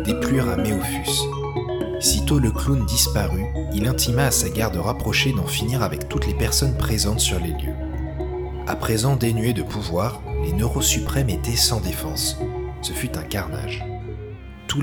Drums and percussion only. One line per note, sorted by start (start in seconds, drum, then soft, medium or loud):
0.09 kendang high medium
0.22 kendang slap soft
0.47 kendang slap soft
0.59 kendang high medium
0.71 kendang slap soft
0.83 kendang low medium
1.08 kendang low medium
1.20 kendang slap soft
1.45 kendang slap soft
1.57 kendang low medium
1.81 kendang high medium
1.93 kendang slap soft
2.18 kendang slap soft
2.31 kendang high medium
2.43 kendang slap soft
2.55 kendang high soft
2.55 kendang low soft
2.68 kendang slap soft
2.80 kendang high soft
2.80 kendang low soft
2.93 kendang slap soft
3.06 kendang low soft
3.19 kendang slap soft
3.44 kendang slap soft
3.70 kendang slap soft
3.82 kendang high soft
3.82 kendang low soft
3.95 kendang slap soft
4.07 kendang high soft
4.20 kendang slap soft
4.46 kendang slap soft
4.59 kendang high soft
4.71 kendang slap soft
4.83 kendang low soft
4.97 kendang slap soft
5.10 kendang low soft
5.22 kendang slap soft
5.48 kendang slap soft
5.60 kendang low soft
5.73 kendang low soft
5.86 kendang high soft
5.99 kendang high soft
6.11 kendang high soft
6.11 kendang low soft
6.25 kendang slap soft
6.63 kendang high soft
7.02 kendang slap soft
7.15 kendang high soft
7.41 kendang low soft
7.55 kendang slap soft
7.67 kendang low soft
7.80 kendang slap soft
7.94 kendang high soft
7.94 kendang low soft
8.08 kendang slap soft
8.21 kendang high soft
8.21 kendang low soft
8.33 kendang slap soft
8.72 kendang high soft
9.11 kendang slap soft
9.24 kendang high soft
9.51 kendang low soft
9.63 kendang slap soft
9.77 kendang low soft
9.90 kendang slap soft
10.03 kendang high soft
10.03 kendang low soft
10.17 kendang slap soft
10.29 kendang high soft
10.29 kendang low soft
10.41 kendang slap soft
10.81 kendang high soft
11.20 kendang slap soft
11.33 kendang high soft
11.60 kendang low soft
11.74 kendang slap soft
11.88 kendang low soft
12.01 kendang slap soft
12.15 kendang high soft
12.15 kendang low soft
12.42 kendang high soft
12.42 kendang low soft
12.57 kendang slap soft
12.85 kendang slap soft
12.98 kendang high soft
13.11 kendang slap soft
13.40 kendang slap soft
13.53 kendang high soft
13.68 kendang slap soft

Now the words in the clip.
déplurent à Méophus. Sitôt le clown disparut, il intima à sa garde rapprochée d'en finir avec toutes les personnes présentes sur les lieux. À présent dénués de pouvoir, les neurosuprêmes étaient sans défense. Ce fut un carnage. Tous